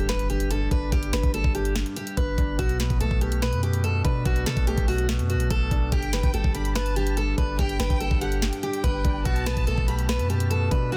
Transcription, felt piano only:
0, 0, Header, 1, 2, 480
1, 0, Start_track
1, 0, Key_signature, 2, "minor"
1, 0, Tempo, 416667
1, 1062, Time_signature, 4, 2, 24, 8
1, 12632, End_track
2, 0, Start_track
2, 0, Title_t, "Felt piano"
2, 0, Program_c, 0, 0
2, 0, Control_c, 0, 64, 127
2, 0, Note_on_c, 0, 43, 74
2, 0, Note_on_c, 0, 55, 92
2, 101, Note_off_c, 0, 43, 0
2, 101, Note_on_c, 0, 43, 94
2, 323, Note_off_c, 0, 43, 0
2, 341, Note_on_c, 0, 43, 79
2, 565, Note_off_c, 0, 43, 0
2, 582, Note_on_c, 0, 43, 93
2, 822, Note_off_c, 0, 55, 0
2, 822, Note_on_c, 0, 62, 92
2, 1047, Note_off_c, 0, 43, 0
2, 1064, Note_on_c, 0, 43, 98
2, 1287, Note_off_c, 0, 43, 0
2, 1304, Note_on_c, 0, 43, 74
2, 1544, Note_on_c, 0, 55, 89
2, 1766, Note_off_c, 0, 43, 0
2, 1783, Note_on_c, 0, 43, 82
2, 2006, Note_off_c, 0, 43, 0
2, 2022, Note_off_c, 0, 62, 0
2, 2023, Note_on_c, 0, 43, 94
2, 2247, Note_off_c, 0, 43, 0
2, 2264, Note_on_c, 0, 43, 76
2, 2487, Note_off_c, 0, 43, 0
2, 2504, Note_on_c, 0, 43, 87
2, 2740, Note_on_c, 0, 62, 87
2, 2743, Note_off_c, 0, 55, 0
2, 2980, Note_on_c, 0, 47, 103
2, 2981, Note_off_c, 0, 62, 0
2, 2983, Note_off_c, 0, 43, 0
2, 2999, Control_c, 0, 64, 0
2, 3205, Note_off_c, 0, 47, 0
2, 3211, Control_c, 0, 64, 127
2, 3222, Note_on_c, 0, 47, 79
2, 3463, Note_on_c, 0, 57, 85
2, 3687, Note_off_c, 0, 47, 0
2, 3704, Note_on_c, 0, 47, 85
2, 3923, Note_off_c, 0, 47, 0
2, 3940, Note_on_c, 0, 47, 88
2, 4164, Note_off_c, 0, 47, 0
2, 4181, Note_on_c, 0, 47, 83
2, 4404, Note_off_c, 0, 47, 0
2, 4422, Note_on_c, 0, 47, 88
2, 4661, Note_on_c, 0, 62, 93
2, 4663, Note_off_c, 0, 57, 0
2, 4885, Note_off_c, 0, 47, 0
2, 4902, Note_on_c, 0, 47, 89
2, 5123, Note_off_c, 0, 47, 0
2, 5140, Note_on_c, 0, 47, 78
2, 5383, Note_on_c, 0, 57, 83
2, 5607, Note_off_c, 0, 47, 0
2, 5624, Note_on_c, 0, 47, 81
2, 5845, Note_off_c, 0, 47, 0
2, 5862, Note_off_c, 0, 62, 0
2, 5862, Note_on_c, 0, 47, 95
2, 6087, Note_off_c, 0, 47, 0
2, 6104, Note_on_c, 0, 47, 86
2, 6326, Note_off_c, 0, 47, 0
2, 6344, Note_on_c, 0, 47, 89
2, 6582, Note_on_c, 0, 62, 90
2, 6583, Note_off_c, 0, 57, 0
2, 6822, Note_off_c, 0, 62, 0
2, 6823, Note_off_c, 0, 47, 0
2, 6823, Note_on_c, 0, 43, 98
2, 6839, Control_c, 0, 64, 0
2, 7036, Control_c, 0, 64, 127
2, 7043, Note_off_c, 0, 43, 0
2, 7060, Note_on_c, 0, 43, 76
2, 7301, Note_on_c, 0, 55, 92
2, 7523, Note_off_c, 0, 43, 0
2, 7541, Note_on_c, 0, 43, 77
2, 7764, Note_off_c, 0, 43, 0
2, 7782, Note_on_c, 0, 43, 94
2, 8004, Note_off_c, 0, 43, 0
2, 8021, Note_on_c, 0, 43, 78
2, 8244, Note_off_c, 0, 43, 0
2, 8261, Note_on_c, 0, 43, 86
2, 8502, Note_off_c, 0, 55, 0
2, 8504, Note_on_c, 0, 62, 92
2, 8727, Note_off_c, 0, 43, 0
2, 8744, Note_on_c, 0, 43, 98
2, 8967, Note_off_c, 0, 43, 0
2, 8984, Note_on_c, 0, 43, 73
2, 9223, Note_on_c, 0, 55, 86
2, 9444, Note_off_c, 0, 43, 0
2, 9462, Note_on_c, 0, 43, 88
2, 9686, Note_off_c, 0, 43, 0
2, 9703, Note_off_c, 0, 62, 0
2, 9703, Note_on_c, 0, 43, 97
2, 9927, Note_off_c, 0, 43, 0
2, 9944, Note_on_c, 0, 43, 79
2, 10167, Note_off_c, 0, 43, 0
2, 10184, Note_on_c, 0, 43, 89
2, 10421, Note_on_c, 0, 62, 89
2, 10423, Note_off_c, 0, 55, 0
2, 10662, Note_off_c, 0, 62, 0
2, 10662, Note_on_c, 0, 47, 104
2, 10663, Note_off_c, 0, 43, 0
2, 10677, Control_c, 0, 64, 0
2, 10867, Control_c, 0, 64, 127
2, 10887, Note_off_c, 0, 47, 0
2, 10905, Note_on_c, 0, 47, 80
2, 11144, Note_on_c, 0, 57, 86
2, 11366, Note_off_c, 0, 47, 0
2, 11383, Note_on_c, 0, 47, 82
2, 11604, Note_off_c, 0, 47, 0
2, 11621, Note_on_c, 0, 47, 89
2, 11848, Note_off_c, 0, 47, 0
2, 11865, Note_on_c, 0, 47, 85
2, 12087, Note_off_c, 0, 47, 0
2, 12105, Note_on_c, 0, 47, 88
2, 12343, Note_off_c, 0, 57, 0
2, 12343, Note_on_c, 0, 62, 90
2, 12566, Note_off_c, 0, 47, 0
2, 12584, Note_on_c, 0, 47, 93
2, 12632, Note_off_c, 0, 47, 0
2, 12632, Note_off_c, 0, 62, 0
2, 12632, End_track
0, 0, End_of_file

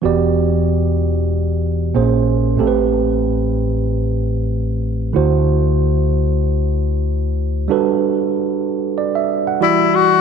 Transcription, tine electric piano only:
0, 0, Header, 1, 2, 480
1, 0, Start_track
1, 0, Key_signature, 1, "minor"
1, 0, Tempo, 638298
1, 24, Time_signature, 4, 2, 24, 8
1, 7673, End_track
2, 0, Start_track
2, 0, Title_t, "Tine electric piano"
2, 0, Program_c, 0, 4
2, 13, Note_on_c, 0, 52, 59
2, 22, Note_on_c, 0, 59, 51
2, 26, Note_on_c, 0, 66, 52
2, 38, Note_on_c, 0, 67, 52
2, 41, Note_on_c, 0, 74, 61
2, 166, Control_c, 0, 64, 127
2, 1430, Note_off_c, 0, 52, 0
2, 1434, Note_off_c, 0, 59, 0
2, 1436, Note_off_c, 0, 66, 0
2, 1443, Note_off_c, 0, 67, 0
2, 1444, Note_off_c, 0, 74, 0
2, 1463, Note_on_c, 0, 46, 57
2, 1464, Note_on_c, 0, 58, 53
2, 1465, Note_on_c, 0, 60, 41
2, 1469, Note_on_c, 0, 68, 53
2, 1475, Control_c, 0, 64, 0
2, 1475, Note_on_c, 0, 72, 63
2, 1518, Note_off_c, 0, 60, 0
2, 1519, Note_on_c, 0, 61, 52
2, 1616, Control_c, 0, 64, 127
2, 1931, Note_on_c, 0, 45, 58
2, 1938, Note_on_c, 0, 57, 55
2, 1944, Note_off_c, 0, 46, 0
2, 1944, Note_off_c, 0, 58, 0
2, 1947, Note_off_c, 0, 68, 0
2, 1947, Note_on_c, 0, 60, 54
2, 1949, Note_off_c, 0, 72, 0
2, 1950, Note_on_c, 0, 67, 53
2, 1954, Control_c, 0, 64, 0
2, 1956, Note_on_c, 0, 69, 52
2, 1972, Note_off_c, 0, 61, 0
2, 2003, Note_off_c, 0, 69, 0
2, 2009, Note_on_c, 0, 71, 66
2, 2087, Control_c, 0, 64, 127
2, 3828, Note_off_c, 0, 45, 0
2, 3831, Note_off_c, 0, 57, 0
2, 3836, Note_off_c, 0, 60, 0
2, 3837, Note_off_c, 0, 67, 0
2, 3859, Note_on_c, 0, 50, 60
2, 3861, Note_on_c, 0, 57, 56
2, 3867, Note_off_c, 0, 71, 0
2, 3869, Note_on_c, 0, 64, 53
2, 3875, Control_c, 0, 64, 0
2, 3879, Note_on_c, 0, 66, 54
2, 3883, Note_on_c, 0, 72, 62
2, 3994, Control_c, 0, 64, 127
2, 5752, Note_off_c, 0, 50, 0
2, 5753, Note_off_c, 0, 57, 0
2, 5757, Note_off_c, 0, 64, 0
2, 5762, Note_off_c, 0, 66, 0
2, 5764, Note_off_c, 0, 72, 0
2, 5776, Note_on_c, 0, 55, 57
2, 5787, Note_on_c, 0, 62, 53
2, 5793, Note_on_c, 0, 66, 54
2, 5794, Control_c, 0, 64, 0
2, 5798, Note_on_c, 0, 69, 56
2, 5802, Note_on_c, 0, 71, 66
2, 5942, Control_c, 0, 64, 127
2, 6751, Note_on_c, 0, 74, 53
2, 6871, Note_off_c, 0, 74, 0
2, 6884, Note_on_c, 0, 76, 57
2, 7107, Note_off_c, 0, 76, 0
2, 7124, Note_on_c, 0, 78, 51
2, 7191, Note_off_c, 0, 55, 0
2, 7197, Note_off_c, 0, 62, 0
2, 7200, Note_off_c, 0, 66, 0
2, 7202, Note_off_c, 0, 69, 0
2, 7205, Note_off_c, 0, 71, 0
2, 7223, Note_on_c, 0, 52, 55
2, 7225, Note_on_c, 0, 64, 50
2, 7232, Note_on_c, 0, 55, 53
2, 7232, Note_on_c, 0, 66, 53
2, 7234, Control_c, 0, 64, 0
2, 7238, Note_on_c, 0, 74, 66
2, 7347, Note_off_c, 0, 78, 0
2, 7368, Control_c, 0, 64, 127
2, 7673, Note_off_c, 0, 52, 0
2, 7673, Note_off_c, 0, 55, 0
2, 7673, Note_off_c, 0, 64, 0
2, 7673, Note_off_c, 0, 66, 0
2, 7673, Note_off_c, 0, 74, 0
2, 7673, End_track
0, 0, End_of_file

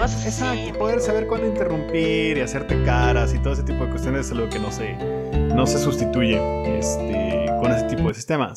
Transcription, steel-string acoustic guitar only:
0, 0, Header, 1, 3, 480
1, 0, Start_track
1, 0, Key_signature, 0, "minor"
1, 0, Tempo, 662252
1, 27, Time_signature, 4, 2, 24, 8
1, 5866, End_track
2, 0, Start_track
2, 0, Title_t, "Steel-string acoustic guitar"
2, 0, Program_c, 0, 25
2, 21, Note_on_c, 0, 45, 63
2, 271, Note_on_c, 0, 64, 50
2, 486, Note_off_c, 0, 45, 0
2, 744, Note_off_c, 0, 64, 0
2, 747, Note_on_c, 0, 64, 51
2, 981, Note_on_c, 0, 57, 55
2, 1229, Note_off_c, 0, 64, 0
2, 1232, Note_on_c, 0, 64, 48
2, 1705, Note_on_c, 0, 60, 58
2, 1917, Note_off_c, 0, 57, 0
2, 1947, Note_off_c, 0, 60, 0
2, 1948, Note_on_c, 0, 48, 69
2, 1952, Note_on_c, 0, 55, 56
2, 1959, Note_off_c, 0, 64, 0
2, 1959, Note_on_c, 0, 64, 58
2, 2194, Note_off_c, 0, 64, 0
2, 2197, Note_on_c, 0, 64, 55
2, 2429, Note_off_c, 0, 48, 0
2, 2681, Note_off_c, 0, 64, 0
2, 2683, Note_on_c, 0, 64, 54
2, 2907, Note_off_c, 0, 55, 0
2, 2916, Note_on_c, 0, 55, 57
2, 3154, Note_off_c, 0, 64, 0
2, 3154, Note_on_c, 0, 64, 51
2, 3271, Note_off_c, 0, 64, 0
2, 3271, Note_on_c, 0, 67, 44
2, 3383, Note_on_c, 0, 47, 58
2, 3617, Note_off_c, 0, 47, 0
2, 3620, Note_on_c, 0, 48, 62
2, 3859, Note_on_c, 0, 50, 72
2, 3864, Note_off_c, 0, 48, 0
2, 3869, Note_off_c, 0, 67, 0
2, 3872, Note_off_c, 0, 55, 0
2, 4100, Note_on_c, 0, 65, 58
2, 4338, Note_off_c, 0, 50, 0
2, 4585, Note_on_c, 0, 69, 65
2, 4824, Note_on_c, 0, 57, 66
2, 5057, Note_off_c, 0, 65, 0
2, 5066, Note_on_c, 0, 65, 52
2, 5545, Note_on_c, 0, 64, 58
2, 5754, Note_off_c, 0, 57, 0
2, 5755, Note_off_c, 0, 65, 0
2, 5780, Note_on_c, 0, 52, 74
2, 5782, Note_off_c, 0, 69, 0
2, 5866, Note_off_c, 0, 52, 0
2, 5866, Note_off_c, 0, 64, 0
2, 5866, End_track
3, 0, Start_track
3, 0, Title_t, "Muted steel-string acoustic guitar strokes"
3, 494, Note_on_c, 9, 29, 60
3, 566, Note_off_c, 9, 29, 0
3, 1467, Note_on_c, 9, 29, 62
3, 1540, Note_off_c, 9, 29, 0
3, 2437, Note_on_c, 9, 29, 62
3, 2510, Note_off_c, 9, 29, 0
3, 4347, Note_on_c, 9, 29, 63
3, 4420, Note_off_c, 9, 29, 0
3, 5306, Note_on_c, 9, 29, 64
3, 5378, Note_off_c, 9, 29, 0
3, 5866, End_track
0, 0, End_of_file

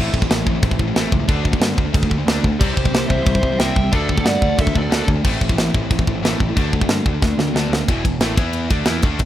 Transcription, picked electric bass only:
0, 0, Header, 1, 2, 480
1, 0, Start_track
1, 0, Tempo, 329670
1, 1865, Time_signature, 4, 2, 24, 8
1, 13478, End_track
2, 0, Start_track
2, 0, Title_t, "Picked electric bass"
2, 0, Program_c, 0, 34
2, 194, Note_on_c, 0, 33, 96
2, 365, Note_off_c, 0, 33, 0
2, 434, Note_on_c, 0, 33, 93
2, 605, Note_off_c, 0, 33, 0
2, 668, Note_on_c, 0, 33, 83
2, 842, Note_off_c, 0, 33, 0
2, 910, Note_on_c, 0, 33, 96
2, 1083, Note_off_c, 0, 33, 0
2, 1149, Note_on_c, 0, 33, 97
2, 1322, Note_off_c, 0, 33, 0
2, 1380, Note_on_c, 0, 33, 88
2, 1556, Note_off_c, 0, 33, 0
2, 1633, Note_on_c, 0, 37, 96
2, 1804, Note_off_c, 0, 37, 0
2, 1864, Note_on_c, 0, 38, 104
2, 2213, Note_off_c, 0, 38, 0
2, 2331, Note_on_c, 0, 43, 93
2, 2510, Note_off_c, 0, 43, 0
2, 2583, Note_on_c, 0, 38, 90
2, 2758, Note_off_c, 0, 38, 0
2, 2821, Note_on_c, 0, 38, 98
2, 2996, Note_off_c, 0, 38, 0
2, 3059, Note_on_c, 0, 38, 95
2, 3236, Note_off_c, 0, 38, 0
2, 3292, Note_on_c, 0, 38, 90
2, 3471, Note_off_c, 0, 38, 0
2, 3543, Note_on_c, 0, 38, 101
2, 3718, Note_off_c, 0, 38, 0
2, 3784, Note_on_c, 0, 36, 94
2, 3958, Note_off_c, 0, 36, 0
2, 4030, Note_on_c, 0, 36, 84
2, 4202, Note_off_c, 0, 36, 0
2, 4240, Note_on_c, 0, 36, 95
2, 4423, Note_off_c, 0, 36, 0
2, 4499, Note_on_c, 0, 36, 89
2, 4675, Note_off_c, 0, 36, 0
2, 4744, Note_on_c, 0, 36, 91
2, 4918, Note_off_c, 0, 36, 0
2, 4985, Note_on_c, 0, 36, 91
2, 5159, Note_off_c, 0, 36, 0
2, 5227, Note_on_c, 0, 36, 93
2, 5400, Note_off_c, 0, 36, 0
2, 5471, Note_on_c, 0, 36, 98
2, 5643, Note_off_c, 0, 36, 0
2, 5703, Note_on_c, 0, 38, 96
2, 6052, Note_off_c, 0, 38, 0
2, 6182, Note_on_c, 0, 43, 84
2, 6357, Note_off_c, 0, 43, 0
2, 6429, Note_on_c, 0, 38, 97
2, 6601, Note_off_c, 0, 38, 0
2, 6670, Note_on_c, 0, 38, 97
2, 6842, Note_off_c, 0, 38, 0
2, 6914, Note_on_c, 0, 38, 97
2, 7085, Note_off_c, 0, 38, 0
2, 7125, Note_on_c, 0, 38, 99
2, 7306, Note_off_c, 0, 38, 0
2, 7389, Note_on_c, 0, 38, 98
2, 7562, Note_off_c, 0, 38, 0
2, 7630, Note_on_c, 0, 33, 108
2, 7803, Note_off_c, 0, 33, 0
2, 7876, Note_on_c, 0, 33, 87
2, 8046, Note_off_c, 0, 33, 0
2, 8077, Note_on_c, 0, 33, 96
2, 8261, Note_off_c, 0, 33, 0
2, 8363, Note_on_c, 0, 33, 90
2, 8531, Note_off_c, 0, 33, 0
2, 8596, Note_on_c, 0, 33, 87
2, 8766, Note_off_c, 0, 33, 0
2, 8843, Note_on_c, 0, 33, 94
2, 9011, Note_off_c, 0, 33, 0
2, 9062, Note_on_c, 0, 33, 98
2, 9237, Note_off_c, 0, 33, 0
2, 9319, Note_on_c, 0, 33, 97
2, 9488, Note_off_c, 0, 33, 0
2, 9547, Note_on_c, 0, 38, 103
2, 9895, Note_off_c, 0, 38, 0
2, 10016, Note_on_c, 0, 43, 92
2, 10193, Note_off_c, 0, 43, 0
2, 10274, Note_on_c, 0, 38, 88
2, 10444, Note_off_c, 0, 38, 0
2, 10512, Note_on_c, 0, 38, 94
2, 10683, Note_off_c, 0, 38, 0
2, 10738, Note_on_c, 0, 38, 91
2, 10915, Note_off_c, 0, 38, 0
2, 10980, Note_on_c, 0, 38, 89
2, 11156, Note_off_c, 0, 38, 0
2, 11202, Note_on_c, 0, 38, 100
2, 11384, Note_off_c, 0, 38, 0
2, 11475, Note_on_c, 0, 28, 103
2, 11693, Note_off_c, 0, 28, 0
2, 11715, Note_on_c, 0, 28, 80
2, 11918, Note_off_c, 0, 28, 0
2, 11926, Note_on_c, 0, 33, 93
2, 12157, Note_off_c, 0, 33, 0
2, 12191, Note_on_c, 0, 40, 93
2, 12634, Note_off_c, 0, 40, 0
2, 12669, Note_on_c, 0, 38, 100
2, 12886, Note_off_c, 0, 38, 0
2, 12895, Note_on_c, 0, 40, 96
2, 13122, Note_off_c, 0, 40, 0
2, 13142, Note_on_c, 0, 38, 98
2, 13366, Note_off_c, 0, 38, 0
2, 13382, Note_on_c, 0, 28, 89
2, 13478, Note_off_c, 0, 28, 0
2, 13478, End_track
0, 0, End_of_file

